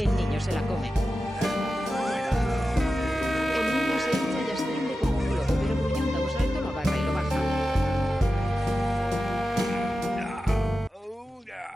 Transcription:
0.05 2.28 G1 medium
0.05 0.31 G3 medium
0.05 0.31 A3 medium
0.05 0.32 A#3 medium
0.05 2.73 G4 medium
0.05 6.81 G4 medium
0.05 2.75 A#4 medium
0.05 2.75 D5 medium
0.05 2.75 A5 medium
0.05 kick medium
0.05 crash medium
0.50 0.76 G3 medium
0.50 0.77 A3 medium
0.50 0.77 A#3 medium
0.50 closed hi-hat soft
0.96 1.22 G3 medium
0.96 1.22 A3 medium
0.96 1.22 A#3 medium
0.96 kick medium
0.96 closed hi-hat medium
1.40 1.67 G3 medium
1.40 1.67 A3 medium
1.40 1.67 A#3 medium
1.40 1.91 D4 medium
1.40 snare loud
1.40 closed hi-hat medium
1.86 2.12 G3 medium
1.86 2.12 A3 medium
1.86 2.12 A#3 medium
1.86 2.36 C4 medium
1.86 closed hi-hat medium
2.31 2.77 A#1 medium
2.31 2.57 G3 medium
2.31 2.58 A3 medium
2.31 2.58 A#3 medium
2.31 2.78 A#3 medium
2.31 kick medium
2.31 closed hi-hat medium
2.76 5.00 C2 medium
2.76 3.03 D#3 medium
2.76 3.03 A#3 medium
2.76 3.03 C4 loud
2.76 5.49 A#4 loud
2.76 8.17 C5 medium
2.76 5.47 D#5 medium
2.76 5.47 A#5 medium
2.76 kick loud
2.76 closed hi-hat medium
2.80 5.01 D#4 loud
3.21 3.48 D#3 medium
3.21 3.48 A#3 medium
3.21 3.48 C4 medium
3.21 closed hi-hat soft
3.67 3.93 D#3 medium
3.67 3.93 A#3 medium
3.67 3.93 C4 medium
3.67 closed hi-hat soft
4.12 4.38 D#3 medium
4.12 4.39 A#3 medium
4.12 4.39 C4 loud
4.12 snare loud
4.12 closed hi-hat medium
4.58 4.84 D#3 medium
4.58 4.84 A#3 medium
4.58 4.84 C4 medium
4.58 closed hi-hat medium
5.03 5.46 C2 medium
5.03 5.29 D#3 medium
5.03 5.29 A#3 medium
5.03 5.29 C4 medium
5.03 kick medium
5.03 closed hi-hat medium
5.48 6.81 D2 loud
5.48 5.74 D3 medium
5.48 5.75 G3 medium
5.48 5.75 C4 loud
5.48 6.81 C5 loud
5.48 10.87 D5 medium
5.48 8.19 A5 medium
5.48 kick loud
5.48 closed hi-hat medium
5.93 6.20 D3 medium
5.93 6.20 G3 medium
5.93 6.20 C4 medium
5.93 closed hi-hat soft
6.39 6.65 D3 medium
6.39 6.66 G3 medium
6.39 6.66 C4 medium
6.39 kick medium
6.39 closed hi-hat medium
6.84 7.71 D2 medium
6.84 7.11 D3 medium
6.84 7.11 F#3 medium
6.84 7.11 C4 loud
6.84 7.28 D4 loud
6.84 8.20 F#4 medium
6.84 8.17 A4 loud
6.84 snare loud
6.84 closed hi-hat loud
7.30 7.56 D3 medium
7.30 7.57 F#3 medium
7.30 8.17 C4 loud
7.30 7.56 C4 medium
7.30 closed hi-hat medium
7.75 8.18 F#1 medium
7.75 8.01 D3 medium
7.75 8.01 F#3 medium
7.75 8.02 C4 medium
7.75 kick medium
7.75 closed hi-hat medium
8.21 10.43 G1 loud
8.21 8.46 F3 medium
8.21 8.47 G3 medium
8.21 8.47 A#3 loud
8.21 10.43 A#3 medium
8.21 10.87 F4 medium
8.21 9.11 G4 medium
8.21 10.87 G5 medium
8.21 10.87 A#5 medium
8.21 kick loud
8.21 closed hi-hat medium
8.66 8.92 F3 medium
8.66 8.92 G3 medium
8.66 8.92 A#3 medium
8.66 closed hi-hat soft
9.11 9.37 F3 medium
9.11 9.37 G3 medium
9.11 9.37 A#3 medium
9.11 10.43 G4 medium
9.11 closed hi-hat medium
9.56 9.82 F3 medium
9.56 9.83 G3 medium
9.56 9.83 A#3 medium
9.56 snare loud
9.56 closed hi-hat loud
10.02 10.28 F3 medium
10.02 10.28 G3 medium
10.02 10.28 A#3 medium
10.02 closed hi-hat medium
10.47 10.87 G1 medium
10.47 10.73 F3 medium
10.47 10.73 G3 medium
10.47 10.87 A3 medium
10.47 10.73 A#3 medium
10.47 kick medium
10.47 closed hi-hat medium

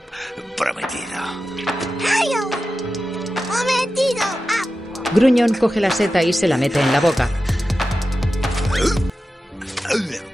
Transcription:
0.41 3.79 F#3 medium
0.41 closed hi-hat medium
0.46 3.79 C#4 medium
0.46 4.34 G#4 medium
0.73 closed hi-hat medium
0.83 5.14 A4 medium
0.83 clap loud
0.83 closed hi-hat medium
0.94 closed hi-hat soft
1.15 closed hi-hat medium
1.26 closed hi-hat medium
1.57 closed hi-hat soft
1.61 closed hi-hat soft
1.64 clap loud
1.64 closed hi-hat soft
1.68 closed hi-hat medium
1.99 closed hi-hat medium
2.10 closed hi-hat medium
2.42 closed hi-hat medium
2.52 clap loud
2.52 closed hi-hat medium
2.63 closed hi-hat soft
2.79 closed hi-hat medium
2.95 closed hi-hat medium
3.26 closed hi-hat medium
3.37 clap loud
3.37 closed hi-hat soft
3.39 closed hi-hat soft
3.42 closed hi-hat soft
3.45 closed hi-hat medium
3.47 closed hi-hat soft
3.68 closed hi-hat medium
3.79 7.17 A3 medium
3.79 closed hi-hat medium
3.83 8.52 E4 medium
4.11 7.17 C5 medium
4.11 closed hi-hat medium
4.16 8.13 B4 medium
4.21 clap loud
4.21 closed hi-hat medium
4.32 closed hi-hat soft
4.53 closed hi-hat medium
4.64 closed hi-hat medium
4.95 closed hi-hat medium
5.06 clap loud
5.06 closed hi-hat medium
5.16 closed hi-hat soft
5.38 closed hi-hat medium
5.48 closed hi-hat medium
5.90 clap loud
5.90 closed hi-hat soft
6.01 closed hi-hat soft
6.22 closed hi-hat soft
6.33 closed hi-hat medium
6.64 closed hi-hat soft
6.75 clap medium
6.75 closed hi-hat medium
6.78 clap medium
6.80 clap medium
6.83 clap medium
6.85 clap medium
6.85 closed hi-hat soft
6.88 clap medium
6.88 closed hi-hat soft
6.91 clap loud
6.91 closed hi-hat soft
6.93 clap loud
6.93 closed hi-hat soft
7.07 closed hi-hat soft
7.09 closed hi-hat soft
7.12 closed hi-hat soft
7.15 9.10 F#1 medium
7.15 9.10 F#3 medium
7.15 kick loud
7.15 closed hi-hat soft
7.17 closed hi-hat medium
7.20 closed hi-hat soft
7.40 9.10 C#4 medium
7.40 9.10 G#4 medium
7.49 kick loud
7.49 closed hi-hat medium
7.59 closed hi-hat medium
7.65 9.10 A4 medium
7.70 kick loud
7.70 closed hi-hat soft
7.81 clap loud
7.91 kick loud
7.91 closed hi-hat medium
8.02 closed hi-hat medium
8.12 closed hi-hat soft
8.23 kick loud
8.33 closed hi-hat medium
8.44 kick loud
8.44 clap loud
8.44 closed hi-hat medium
8.54 closed hi-hat soft
8.65 kick loud
8.76 closed hi-hat medium
8.86 closed hi-hat medium
8.97 kick loud

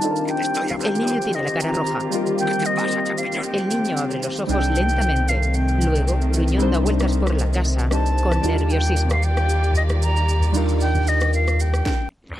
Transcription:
0.00 4.45 D#3 medium
0.00 2.07 G3 medium
0.00 8.40 C4 medium
0.00 2.08 D4 medium
0.00 2.08 D#4 medium
0.00 4.45 F4 medium
0.00 2.09 F4 medium
0.00 4.45 G4 medium
0.00 0.25 A5 loud
0.00 downlifter medium
0.00 shaker loud
0.05 0.10 A4 medium
0.11 2.13 A#4 medium
0.16 shaker soft
0.28 0.67 G5 loud
0.28 shaker medium
0.42 shaker medium
0.55 shaker medium
0.68 0.75 F5 medium
0.68 shaker medium
0.81 1.36 G5 loud
0.81 shaker medium
0.95 shaker medium
1.07 shaker medium
1.22 shaker medium
1.33 1.63 D#5 medium
1.33 shaker medium
1.47 shaker medium
1.60 2.13 A#5 loud
1.60 shaker medium
1.74 shaker medium
1.86 shaker medium
2.00 shaker soft
2.10 4.18 G3 medium
2.10 4.18 A#3 medium
2.10 4.19 D#4 medium
2.10 4.20 F4 medium
2.10 shaker loud
2.15 4.20 A#4 medium
2.26 shaker soft
2.38 2.67 G5 loud
2.38 shaker medium
2.53 shaker medium
2.65 3.20 D#5 loud
2.65 shaker medium
2.78 shaker medium
2.91 shaker medium
3.06 shaker medium
3.18 3.44 F5 medium
3.18 shaker medium
3.32 shaker medium
3.43 4.19 G5 medium
3.43 shaker medium
3.58 shaker medium
3.71 shaker medium
3.85 shaker medium
3.97 shaker medium
4.11 shaker soft
4.23 shaker loud
4.37 shaker medium
4.47 8.40 C2 medium
4.47 8.40 C3 medium
4.47 8.40 D#3 medium
4.47 6.54 G3 medium
4.47 8.40 A3 medium
4.47 6.55 C4 medium
4.47 6.56 D4 medium
4.47 6.56 D#4 medium
4.47 5.30 G5 loud
4.47 shaker medium
4.52 4.57 G#4 medium
4.58 6.60 A4 medium
4.63 shaker medium
4.75 shaker medium
4.89 shaker medium
5.02 shaker medium
5.16 shaker medium
5.28 5.57 F5 loud
5.28 shaker medium
5.43 shaker medium
5.54 6.34 G5 medium
5.54 shaker medium
5.68 shaker medium
5.81 shaker medium
5.95 shaker medium
6.08 shaker medium
6.22 shaker medium
6.33 shaker loud
6.48 shaker medium
6.57 7.87 G3 medium
6.57 7.88 C4 medium
6.57 7.89 D4 medium
6.57 7.89 D#4 medium
6.57 shaker medium
6.62 7.90 C5 medium
6.74 shaker medium
6.86 shaker medium
7.00 cross-stick loud
7.00 shaker medium
7.12 shaker medium
7.27 cross-stick medium
7.27 shaker medium
7.39 shaker medium
7.53 shaker medium
7.64 shaker medium
7.79 shaker soft
7.90 8.40 G3 soft
7.90 8.44 C4 soft
7.90 8.42 D4 soft
7.90 8.43 D#4 soft
7.90 8.45 C5 medium
7.90 8.73 A5 loud
7.90 cross-stick medium
7.90 shaker medium
8.06 shaker medium
8.18 shaker medium
8.32 cross-stick medium
8.32 shaker soft
8.42 11.82 D#2 medium
8.42 11.82 D#3 medium
8.42 10.49 G3 medium
8.42 10.50 D4 medium
8.42 10.50 D#4 medium
8.42 11.82 F4 medium
8.42 10.51 F4 medium
8.42 11.82 G4 medium
8.42 11.82 D5 medium
8.42 shaker loud
8.47 10.52 A#4 medium
8.58 shaker soft
8.70 9.12 G5 loud
8.70 shaker medium
8.84 shaker medium
8.97 shaker medium
9.10 9.26 F5 medium
9.10 cross-stick loud
9.10 shaker medium
9.23 9.76 G5 loud
9.23 shaker medium
9.37 cross-stick medium
9.37 shaker medium
9.49 shaker medium
9.64 shaker medium
9.75 9.83 D#5 medium
9.75 shaker medium
9.89 cross-stick medium
9.89 shaker medium
10.02 10.51 A#5 loud
10.02 shaker medium
10.16 shaker medium
10.29 shaker medium
10.42 shaker soft
10.52 11.82 G3 medium
10.52 11.83 D4 medium
10.52 11.83 D#4 medium
10.52 11.84 F4 medium
10.52 shaker loud
10.57 11.85 A#4 medium
10.69 shaker medium
10.81 11.10 G5 loud
10.81 shaker medium
10.95 shaker medium
11.07 11.34 D#5 medium
11.07 shaker medium
11.21 cross-stick loud
11.21 shaker medium
11.33 11.63 F5 medium
11.33 shaker medium
11.48 cross-stick medium
11.48 shaker medium
11.60 12.09 G5 medium
11.60 shaker medium
11.74 cross-stick medium
11.74 shaker medium
11.86 kick loud
11.86 snare medium

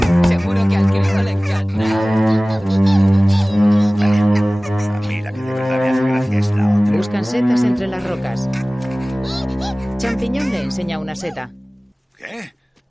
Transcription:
0.02 0.42 F2 medium
0.02 cajon slap medium
0.24 cajon slap medium
0.45 1.48 G2 medium
1.75 2.58 A2 medium
2.62 3.47 G2 medium
3.51 3.93 G#2 medium
3.96 4.61 G#2 medium
4.65 5.08 G#2 medium
5.35 6.28 C3 medium
6.32 7.32 G#2 medium
7.31 7.80 B2 medium
7.83 10.93 C2 medium

